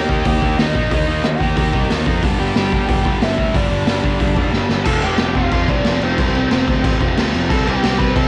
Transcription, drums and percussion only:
0.09 kick medium
0.25 kick loud
0.25 open hi-hat medium
0.42 kick medium
0.59 snare loud
0.59 open hi-hat medium
0.75 kick medium
0.91 kick loud
0.91 open hi-hat medium
1.24 snare loud
1.24 open hi-hat medium
1.41 kick medium
1.57 kick loud
1.57 open hi-hat medium
1.73 kick medium
1.90 snare loud
1.90 open hi-hat medium
2.06 kick medium
2.23 kick loud
2.23 open hi-hat medium
2.55 snare loud
2.55 open hi-hat medium
2.72 kick medium
2.88 kick loud
2.88 open hi-hat medium
3.05 kick medium
3.22 snare loud
3.22 open hi-hat medium
3.38 kick medium
3.54 kick loud
3.54 open hi-hat medium
3.87 snare loud
3.87 open hi-hat medium
4.04 kick medium
4.20 kick loud
4.20 open hi-hat medium
4.37 kick medium
4.53 snare medium
4.69 snare medium
4.85 kick loud
4.85 crash loud
4.85 crash medium
5.02 crash medium
5.18 snare loud
5.18 crash medium
5.35 kick medium
5.35 crash medium
5.52 kick loud
5.52 crash medium
5.68 kick medium
5.68 crash medium
5.85 snare loud
5.85 crash medium
6.01 crash medium
6.18 kick loud
6.18 crash medium
6.35 crash medium
6.51 snare loud
6.51 crash medium
6.68 kick medium
6.68 crash medium
6.84 kick loud
6.84 crash medium
7.01 kick medium
7.01 crash medium
7.17 snare loud
7.17 crash medium
7.34 crash medium
7.50 kick loud
7.50 crash medium
7.67 crash medium
7.83 snare loud
7.83 crash medium
7.99 kick medium
7.99 crash medium
8.16 kick loud
8.16 crash medium

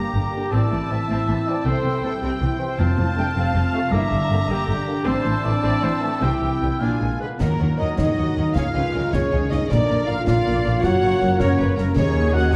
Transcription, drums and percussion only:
7.40 concert bass drum medium
7.40 snare medium
7.40 crash soft
7.98 concert bass drum medium
7.98 snare medium
8.56 concert bass drum medium
8.56 snare medium
9.13 concert bass drum medium
9.13 snare medium
9.52 snare soft
9.71 concert bass drum medium
9.71 snare medium
10.27 concert bass drum medium
10.27 snare medium
10.83 concert bass drum medium
10.83 snare medium
11.40 concert bass drum medium
11.40 snare medium
11.78 snare medium
11.96 concert bass drum medium
11.96 snare medium
11.96 crash soft

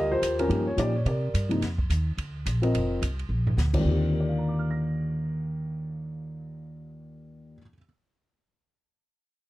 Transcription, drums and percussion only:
0.22 kick soft
0.22 hi-hat pedal medium
0.22 ride medium
0.39 ride soft
0.50 kick soft
0.50 ride medium
0.78 kick soft
0.78 hi-hat pedal medium
0.78 ride medium
1.06 kick soft
1.06 ride soft
1.34 kick soft
1.34 hi-hat pedal medium
1.34 ride medium
1.51 ride soft
1.62 kick soft
1.62 snare soft
1.62 ride soft
1.78 kick soft
1.90 kick soft
1.90 hi-hat pedal medium
1.90 ride medium
2.18 kick soft
2.18 ride soft
2.46 kick soft
2.46 hi-hat pedal medium
2.46 ride medium
2.63 ride soft
2.74 kick soft
2.74 ride medium
3.02 kick soft
3.02 hi-hat pedal medium
3.02 ride medium
3.19 ride soft
3.47 floor tom medium
3.58 snare soft
3.58 hi-hat pedal medium
3.74 kick medium
3.74 crash medium

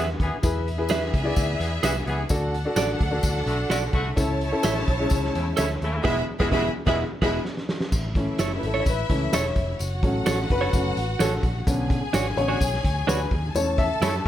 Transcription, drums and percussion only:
0.20 kick medium
0.20 closed hi-hat medium
0.43 kick loud
0.43 closed hi-hat medium
0.43 tambourine medium
0.68 closed hi-hat medium
0.89 snare loud
0.89 closed hi-hat medium
0.89 tambourine medium
1.14 kick medium
1.14 closed hi-hat medium
1.36 kick medium
1.36 closed hi-hat medium
1.36 tambourine medium
1.61 closed hi-hat medium
1.83 snare loud
1.83 closed hi-hat medium
1.83 tambourine medium
2.07 closed hi-hat medium
2.29 kick loud
2.29 closed hi-hat medium
2.29 tambourine medium
2.54 closed hi-hat medium
2.76 snare loud
2.76 closed hi-hat medium
2.76 tambourine medium
3.01 kick medium
3.01 closed hi-hat medium
3.23 kick medium
3.23 closed hi-hat medium
3.23 tambourine medium
3.36 snare soft
3.47 closed hi-hat medium
3.70 snare loud
3.70 closed hi-hat medium
3.70 tambourine loud
3.93 kick medium
3.93 closed hi-hat medium
4.17 kick loud
4.17 closed hi-hat medium
4.17 tambourine medium
4.41 closed hi-hat medium
4.63 snare loud
4.63 closed hi-hat medium
4.63 tambourine medium
4.77 snare soft
4.88 kick medium
4.88 closed hi-hat medium
5.10 kick medium
5.10 closed hi-hat medium
5.10 tambourine medium
5.24 snare soft
5.35 closed hi-hat medium
5.57 snare medium
5.57 closed hi-hat medium
5.57 tambourine loud
5.82 closed hi-hat medium
6.05 kick loud
6.05 snare medium
6.05 crash medium
6.40 kick loud
6.40 snare loud
6.52 kick loud
6.52 snare loud
6.87 kick loud
6.87 snare loud
7.22 kick loud
7.22 snare loud
7.22 crash medium
7.45 snare medium
7.57 snare medium
7.69 snare medium
7.81 snare medium
7.92 kick loud
7.92 crash medium
7.92 tambourine medium
8.15 kick medium
8.15 closed hi-hat medium
8.38 snare loud
8.38 closed hi-hat medium
8.38 tambourine medium
8.63 closed hi-hat medium
8.86 kick medium
8.86 closed hi-hat medium
8.86 tambourine medium
9.10 kick medium
9.10 closed hi-hat medium
9.33 snare medium
9.33 closed hi-hat medium
9.33 tambourine loud
9.56 kick medium
9.56 closed hi-hat medium
9.79 closed hi-hat medium
9.79 tambourine medium
10.03 kick medium
10.03 closed hi-hat medium
10.26 snare loud
10.26 closed hi-hat medium
10.26 tambourine medium
10.50 kick medium
10.50 closed hi-hat medium
10.73 kick medium
10.73 closed hi-hat medium
10.73 tambourine medium
10.97 closed hi-hat medium
11.20 snare medium
11.20 closed hi-hat medium
11.20 tambourine loud
11.43 kick medium
11.43 closed hi-hat medium
11.67 kick loud
11.67 closed hi-hat medium
11.67 tambourine medium
11.90 kick loud
11.90 closed hi-hat medium
12.13 snare loud
12.13 closed hi-hat medium
12.13 tambourine medium
12.26 snare soft
12.38 closed hi-hat medium
12.61 kick medium
12.61 closed hi-hat medium
12.61 tambourine medium
12.74 snare soft
12.84 kick medium
12.84 closed hi-hat medium
13.08 snare medium
13.08 closed hi-hat medium
13.08 tambourine loud
13.31 kick medium
13.31 open hi-hat soft
13.55 closed hi-hat medium
13.55 tambourine medium
13.78 kick loud
13.78 closed hi-hat medium
14.02 snare loud
14.02 closed hi-hat medium
14.02 tambourine medium
14.14 snare soft

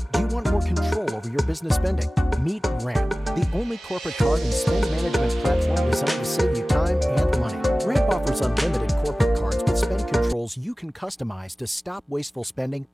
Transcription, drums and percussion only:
0.14 cross-stick loud
0.14 closed hi-hat medium
0.14 shaker medium
0.30 shaker medium
0.45 kick medium
0.45 shaker medium
0.61 shaker medium
0.76 closed hi-hat medium
0.76 shaker medium
0.92 cross-stick medium
0.92 shaker medium
1.08 cross-stick medium
1.08 shaker medium
1.23 shaker medium
1.39 cross-stick medium
1.39 closed hi-hat medium
1.39 shaker medium
1.55 shaker medium
1.70 kick loud
1.70 shaker medium
1.86 shaker medium
2.02 closed hi-hat medium
2.02 shaker medium
2.17 kick loud
2.17 shaker medium
2.33 cross-stick medium
2.33 shaker medium
2.48 shaker medium
2.64 cross-stick medium
2.64 closed hi-hat medium
2.64 shaker medium
2.80 shaker medium
2.95 kick medium
2.95 shaker medium
3.11 cross-stick medium
3.11 shaker medium
3.27 closed hi-hat medium
3.27 shaker medium
3.42 kick medium
3.42 shaker medium
4.20 kick loud
4.20 maracas medium
4.20 shaker medium
4.36 shaker medium
4.36 maracas medium
4.51 closed hi-hat medium
4.51 maracas medium
4.51 shaker medium
4.67 kick loud
4.67 shaker medium
4.67 maracas medium
4.83 cross-stick medium
4.83 maracas medium
4.83 shaker medium
4.98 maracas medium
4.98 shaker medium
5.14 cross-stick loud
5.14 closed hi-hat medium
5.14 shaker medium
5.14 maracas medium
5.30 maracas medium
5.30 shaker medium
5.45 kick medium
5.45 maracas medium
5.45 shaker medium
5.61 maracas medium
5.61 shaker medium
5.77 closed hi-hat medium
5.77 maracas medium
5.77 shaker medium
5.92 cross-stick medium
5.92 maracas medium
5.92 shaker medium
6.08 cross-stick loud
6.08 clap loud
6.08 maracas medium
6.08 shaker medium
6.24 shaker medium
6.24 maracas medium
6.39 cross-stick loud
6.39 closed hi-hat medium
6.39 shaker medium
6.55 maracas medium
6.55 shaker medium
6.70 kick loud
6.70 maracas medium
6.70 shaker medium
6.86 maracas medium
6.86 shaker medium
7.02 closed hi-hat medium
7.02 maracas medium
7.02 shaker medium
7.17 kick loud
7.17 shaker medium
7.17 maracas medium
7.33 cross-stick medium
7.33 shaker medium
7.33 maracas medium
7.49 shaker medium
7.49 maracas medium
7.64 closed hi-hat medium
7.64 shaker medium
7.64 maracas medium
7.80 maracas medium
7.80 shaker medium
7.96 kick medium
7.96 maracas medium
7.96 shaker medium
8.11 cross-stick loud
8.11 maracas medium
8.11 shaker medium
8.27 closed hi-hat medium
8.27 shaker medium
8.27 maracas soft
8.42 shaker medium
8.42 maracas medium
8.58 cross-stick loud
8.58 clap loud
8.58 maracas medium
8.58 shaker loud
8.73 shaker medium
8.73 maracas medium
8.89 kick medium
8.89 closed hi-hat medium
8.89 shaker medium
9.05 shaker medium
9.05 maracas medium
9.20 kick loud
9.20 maracas medium
9.20 shaker medium
9.36 maracas medium
9.36 shaker medium
9.51 closed hi-hat medium
9.51 maracas medium
9.51 shaker medium
9.67 kick loud
9.67 shaker medium
9.67 maracas medium
9.82 cross-stick medium
9.82 maracas medium
9.82 shaker medium
9.98 maracas medium
9.98 shaker medium
10.14 cross-stick loud
10.14 closed hi-hat medium
10.14 shaker medium
10.14 maracas medium
10.30 shaker medium
10.30 maracas medium

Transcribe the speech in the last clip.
Do you want more control over your business spending? Meet Ramp, the only corporate card and spend management platform designed to save you time and money. Ramp offers unlimited corporate cards with spend controls you can customize to stop wasteful spending